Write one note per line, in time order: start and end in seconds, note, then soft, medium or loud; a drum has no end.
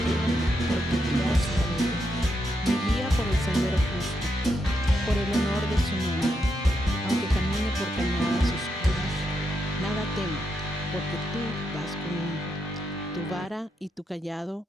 0.00 0.43 D#2 medium
0.00 0.23 A4 medium
0.04 0.24 F2 medium
0.04 0.25 C3 medium
0.04 0.25 F3 medium
0.04 0.25 A3 medium
0.04 0.26 C4 medium
0.04 0.27 F4 medium
0.04 snare medium
0.25 0.46 F2 medium
0.25 0.46 C3 medium
0.25 0.47 F3 medium
0.25 0.47 A3 loud
0.25 0.47 C4 medium
0.25 0.48 F4 medium
0.25 snare medium
0.38 snare medium
0.46 0.67 E1 medium
0.46 0.67 E2 loud
0.46 0.68 B2 loud
0.46 0.68 E3 loud
0.46 0.69 G3 loud
0.46 0.70 B3 loud
0.46 0.69 E4 loud
0.46 kick medium
0.59 snare medium
0.68 0.89 E1 medium
0.68 0.90 E2 medium
0.68 0.91 B2 medium
0.68 0.90 E3 loud
0.68 0.91 G3 medium
0.68 0.91 B3 medium
0.68 0.91 E4 loud
0.68 snare loud
0.91 1.11 D2 medium
0.91 1.13 D3 medium
0.91 1.14 A3 medium
0.91 1.14 D4 medium
0.91 1.15 F#4 loud
0.91 snare loud
1.03 snare medium
1.14 1.33 D2 medium
1.14 1.35 D3 medium
1.14 1.35 A3 medium
1.14 1.36 D4 medium
1.14 1.36 F#4 medium
1.14 snare loud
1.25 snare medium
1.35 1.77 G1 medium
1.35 1.79 G2 medium
1.35 1.79 D3 medium
1.35 1.80 G3 loud
1.35 kick loud
1.35 crash loud
1.57 kick medium
1.57 closed hi-hat medium
1.78 2.21 A1 loud
1.78 2.23 A2 medium
1.78 2.23 E3 medium
1.78 2.24 A3 loud
1.78 snare loud
1.78 closed hi-hat loud
1.78 tambourine loud
1.91 snare soft
2.00 closed hi-hat medium
2.13 snare soft
2.22 2.65 B1 medium
2.22 2.67 B2 medium
2.22 2.67 F#3 loud
2.22 2.68 B3 loud
2.22 kick medium
2.22 closed hi-hat loud
2.44 closed hi-hat medium
2.66 3.09 G2 loud
2.66 3.10 G3 medium
2.66 3.12 D4 medium
2.66 3.12 G4 loud
2.66 snare loud
2.66 closed hi-hat loud
2.66 tambourine loud
2.88 kick medium
2.88 closed hi-hat medium
3.10 3.32 G1 medium
3.10 3.32 G2 loud
3.10 3.32 D3 loud
3.10 3.33 G3 loud
3.10 kick loud
3.10 closed hi-hat loud
3.31 3.75 D2 loud
3.31 3.76 D3 medium
3.31 3.77 A3 loud
3.31 3.77 D4 loud
3.31 kick medium
3.31 closed hi-hat medium
3.54 snare loud
3.54 closed hi-hat loud
3.54 tambourine loud
3.67 snare soft
3.77 4.19 G1 medium
3.77 4.21 G2 medium
3.77 4.19 D3 loud
3.77 4.20 G3 loud
3.77 kick loud
3.77 closed hi-hat medium
4.00 closed hi-hat loud
4.19 4.43 B1 loud
4.19 4.42 B2 medium
4.19 4.43 F#3 loud
4.19 4.43 B3 loud
4.19 closed hi-hat medium
4.44 4.65 G1 medium
4.44 4.62 G2 medium
4.44 4.62 D3 medium
4.44 snare loud
4.44 closed hi-hat loud
4.44 tambourine loud
4.65 4.87 C2 loud
4.65 4.86 C3 medium
4.65 4.87 G3 medium
4.65 4.87 C4 loud
4.65 kick medium
4.65 closed hi-hat medium
4.87 5.29 C2 medium
4.87 5.32 C3 loud
4.87 5.32 G3 loud
4.87 5.32 C4 loud
4.87 kick loud
4.87 crash loud
5.10 kick medium
5.10 closed hi-hat medium
5.33 5.74 D2 medium
5.33 5.76 D3 medium
5.33 5.77 A3 medium
5.33 5.77 D4 loud
5.33 snare loud
5.33 closed hi-hat loud
5.33 tambourine loud
5.55 closed hi-hat medium
5.68 snare soft
5.77 6.18 E2 loud
5.77 6.21 E3 loud
5.77 6.21 B3 loud
5.77 6.21 E4 loud
5.77 kick medium
5.77 closed hi-hat loud
6.00 closed hi-hat medium
6.21 6.62 C3 medium
6.21 6.63 C4 medium
6.21 6.64 G4 medium
6.21 6.65 C5 medium
6.21 snare loud
6.21 closed hi-hat loud
6.21 tambourine loud
6.43 kick medium
6.43 closed hi-hat medium
6.64 6.85 C2 medium
6.64 6.86 C3 medium
6.64 6.85 G3 loud
6.64 6.86 C4 loud
6.64 kick loud
6.64 closed hi-hat loud
6.86 7.28 G2 loud
6.86 7.30 G3 medium
6.86 7.30 D4 loud
6.86 7.31 G4 loud
6.86 kick medium
6.86 closed hi-hat medium
7.09 snare loud
7.09 closed hi-hat loud
7.09 tambourine loud
7.22 snare soft
7.30 7.51 D2 loud
7.30 7.51 D3 medium
7.30 7.51 A3 loud
7.30 7.52 D4 loud
7.30 kick loud
7.30 closed hi-hat medium
7.52 7.74 C2 loud
7.52 7.74 C3 medium
7.52 7.72 G3 loud
7.52 7.74 C4 loud
7.52 closed hi-hat loud
7.73 7.96 G2 loud
7.73 7.95 G3 medium
7.73 7.96 D4 medium
7.73 7.96 G4 loud
7.73 closed hi-hat medium
7.95 8.17 C2 medium
7.95 8.17 C3 medium
7.95 8.17 G3 medium
7.95 8.18 C4 loud
7.95 snare medium
8.18 8.40 G2 medium
8.18 8.40 G3 medium
8.18 8.41 D4 loud
8.18 8.41 G4 loud
8.18 snare medium
8.30 snare loud
8.39 8.53 G1 medium
8.39 8.84 G2 medium
8.39 8.84 D3 loud
8.39 8.85 G3 loud
8.39 8.86 B3 loud
8.39 8.87 D4 loud
8.39 kick loud
8.39 snare medium
8.43 8.87 G4 loud
8.84 13.38 G1 loud
8.84 13.42 G2 medium
8.84 13.42 D3 loud
8.84 13.43 G3 loud
8.84 13.43 B3 loud
8.84 13.43 D4 loud
8.84 13.44 G4 loud
8.84 kick loud
8.84 crash medium